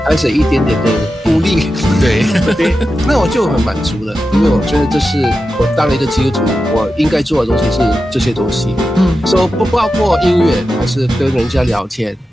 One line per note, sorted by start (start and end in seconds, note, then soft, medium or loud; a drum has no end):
0.00 0.25 C5 medium
0.00 0.23 E5 loud
0.10 0.38 E2 medium
0.10 kick soft
0.10 snare medium
0.10 hi-hat pedal medium
0.28 snare soft
0.39 0.67 D2 medium
0.39 0.67 G4 medium
0.39 0.66 C5 medium
0.39 brush sweep soft
0.39 kick soft
0.39 snare soft
0.56 0.94 E3 medium
0.56 0.94 A3 medium
0.56 0.94 D4 medium
0.56 0.95 F#4 medium
0.66 0.96 G1 medium
0.66 0.85 E5 loud
0.66 kick soft
0.66 snare medium
0.66 hi-hat pedal medium
0.71 0.86 C5 medium
0.84 1.40 B4 medium
0.84 1.38 D5 medium
0.84 snare medium
0.84 ride medium
0.97 1.13 A1 medium
0.97 brush sweep medium
1.14 muted upright bass stroke soft
1.25 1.53 E2 medium
1.25 kick soft
1.25 snare medium
1.25 hi-hat pedal medium
1.42 1.81 E3 medium
1.42 1.81 A3 medium
1.42 1.81 D4 medium
1.42 1.81 F#4 medium
1.42 snare soft
1.54 1.82 D2 medium
1.54 brush sweep soft
1.54 kick soft
1.54 snare soft
1.82 2.11 A2 medium
1.82 2.10 E3 medium
1.82 2.11 A3 medium
1.82 2.11 D4 medium
1.82 2.12 A4 medium
1.82 kick soft
1.82 snare medium
1.82 hi-hat pedal medium
2.00 kick medium
2.00 snare soft
2.11 2.40 G2 medium
2.11 2.27 E3 medium
2.11 2.28 A3 medium
2.11 2.28 D4 soft
2.11 2.28 F#4 medium
2.11 brush sweep soft
2.11 kick soft
2.11 snare soft
2.31 2.41 D5 medium
2.40 2.57 E2 medium
2.40 kick soft
2.40 snare medium
2.40 hi-hat pedal medium
2.45 2.60 C5 medium
2.58 2.71 A#4 medium
2.58 muted upright bass stroke soft
2.58 snare soft
2.69 2.98 D2 medium
2.69 brush sweep medium
2.69 kick soft
2.69 snare soft
2.74 2.89 B4 medium
2.87 3.25 E3 medium
2.87 3.26 A3 medium
2.87 3.26 D4 medium
2.87 3.02 F#4 medium
2.98 3.27 B1 medium
2.98 kick soft
2.98 snare medium
2.98 hi-hat pedal medium
3.03 3.18 F#4 medium
3.15 snare soft
3.19 3.29 A4 medium
3.27 3.56 C2 medium
3.27 brush sweep soft
3.27 kick soft
3.27 snare soft
3.32 3.46 A#4 medium
3.44 3.55 E3 medium
3.44 3.55 A3 medium
3.44 3.55 D4 medium
3.44 3.54 E4 medium
3.44 3.56 F#4 medium
3.57 3.85 D2 medium
3.57 kick soft
3.57 snare medium
3.57 hi-hat pedal medium
3.73 3.84 E3 medium
3.73 3.85 A3 medium
3.73 3.85 D4 medium
3.73 3.85 A4 medium
3.73 snare soft
3.85 4.14 A#1 medium
3.85 brush sweep soft
3.85 kick soft
3.85 snare soft
4.15 4.43 C2 medium
4.15 4.33 C5 medium
4.15 kick soft
4.15 snare medium
4.15 hi-hat pedal medium
4.32 4.45 A#4 medium
4.32 snare soft
4.43 4.54 B1 medium
4.43 4.86 E3 medium
4.43 4.86 A3 medium
4.43 4.86 D4 medium
4.43 4.86 F#4 medium
4.43 4.55 B4 medium
4.43 brush sweep soft
4.43 kick soft
4.43 snare soft
4.54 4.63 A1 medium
4.58 4.65 D5 medium
4.58 snare soft
4.64 4.72 F#1 medium
4.64 4.74 F#5 medium
4.73 5.01 D2 medium
4.73 4.90 A5 medium
4.73 kick soft
4.73 snare medium
4.73 hi-hat pedal medium
4.90 5.02 G5 medium
4.90 snare soft
5.01 5.29 F#2 medium
5.01 5.20 F#5 medium
5.01 brush sweep soft
5.01 kick soft
5.01 snare soft
5.24 5.33 G5 loud
5.31 5.58 A2 medium
5.31 kick soft
5.31 snare medium
5.31 hi-hat pedal medium
5.36 5.50 E5 medium
5.48 snare soft
5.53 5.62 C5 medium
5.59 5.87 A#2 medium
5.59 brush sweep medium
5.59 kick soft
5.59 snare soft
5.63 5.78 D5 medium
5.77 5.90 C5 medium
5.77 snare soft
5.88 6.04 G#2 medium
5.88 6.07 A#4 medium
5.88 kick soft
5.88 snare medium
5.88 hi-hat pedal medium
6.05 6.18 A4 medium
6.05 muted upright bass stroke soft
6.05 snare soft
6.17 6.45 G2 medium
6.17 6.35 G#4 medium
6.17 brush sweep medium
6.17 kick soft
6.17 snare soft
6.34 6.72 G#3 medium
6.34 6.73 B3 medium
6.34 6.73 D4 medium
6.34 6.73 F4 medium
6.34 6.46 C5 medium
6.46 6.74 F2 medium
6.46 6.64 E5 loud
6.46 kick soft
6.46 snare medium
6.46 hi-hat pedal medium
6.64 7.03 D5 medium
6.64 snare soft
6.75 7.03 D#2 medium
6.75 brush sweep medium
6.75 kick soft
6.75 snare soft
7.04 7.20 D2 medium
7.04 kick soft
7.04 snare medium
7.04 hi-hat pedal medium
7.21 muted upright bass stroke soft
7.32 7.49 C2 medium
7.32 brush sweep soft
7.32 kick soft
7.32 snare soft
7.49 7.88 G3 medium
7.49 7.88 C4 medium
7.49 7.88 F4 medium
7.49 7.88 A4 medium
7.49 7.78 D5 loud
7.49 muted upright bass stroke soft
7.49 kick soft
7.61 7.89 A#1 medium
7.61 kick soft
7.61 snare medium
7.61 hi-hat pedal medium
7.79 7.91 F5 loud
7.79 snare soft
7.90 8.19 F1 medium
7.90 brush sweep soft
7.90 kick soft
7.90 snare soft
7.95 8.09 D#5 medium
8.19 8.48 A1 medium
8.19 kick soft
8.19 snare medium
8.19 hi-hat pedal medium
8.36 8.75 G3 medium
8.36 8.75 C4 medium
8.36 8.75 F4 medium
8.36 8.75 A4 medium
8.48 8.77 B1 medium
8.48 brush sweep soft
8.48 kick soft
8.48 snare soft
8.77 9.05 C2 medium
8.77 9.07 G3 medium
8.77 9.07 C4 medium
8.77 9.07 F4 medium
8.77 9.07 A4 medium
8.77 kick soft
8.77 snare medium
8.77 hi-hat pedal medium
8.95 snare soft
9.06 9.35 D2 medium
9.06 brush sweep soft
9.06 kick soft
9.06 snare soft
9.23 9.34 F#3 medium
9.23 9.34 B3 medium
9.23 9.34 E4 medium
9.23 9.34 A4 medium
9.35 9.63 G2 loud
9.35 kick soft
9.35 snare medium
9.35 hi-hat pedal medium
9.53 9.63 F#3 medium
9.53 9.63 B3 medium
9.53 9.63 E4 medium
9.53 9.63 B4 medium
9.64 9.80 E2 medium
9.64 brush sweep soft
9.64 kick soft
9.64 snare medium
9.81 10.09 D5 medium
9.81 muted upright bass stroke soft
9.93 10.21 D2 loud
9.93 kick soft
9.93 snare medium
9.93 hi-hat pedal medium
10.12 10.23 F5 loud
10.22 10.50 F#2 medium
10.22 10.40 E5 medium
10.22 brush sweep soft
10.22 kick soft
10.22 snare soft
10.39 10.50 F#3 medium
10.39 10.50 B3 medium
10.39 10.50 E4 medium
10.39 10.50 A4 loud
10.51 10.79 A2 medium
10.51 kick soft
10.51 snare medium
10.51 hi-hat pedal medium
10.68 10.79 A3 medium
10.68 10.79 C4 medium
10.68 10.79 D#4 medium
10.68 10.79 F#4 medium
10.68 snare soft
10.80 11.08 B2 medium
10.80 brush sweep medium
10.80 kick soft
10.80 snare soft
11.09 11.37 F#2 medium
11.09 kick soft
11.09 snare medium
11.09 hi-hat pedal medium
11.26 snare medium
11.37 11.66 E2 medium
11.37 kick soft
11.37 snare soft
11.37 ride medium
11.55 kick medium
11.67 11.79 A1 medium
11.67 kick soft
11.67 hi-hat pedal medium
11.67 ride medium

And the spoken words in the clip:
还是一点点的鼓励，对，对，那我就很满足了，因为我觉得这是我当了一个基督徒，我应该做的东西是这些东西。嗯。说、不包括音乐，还是跟人家聊天，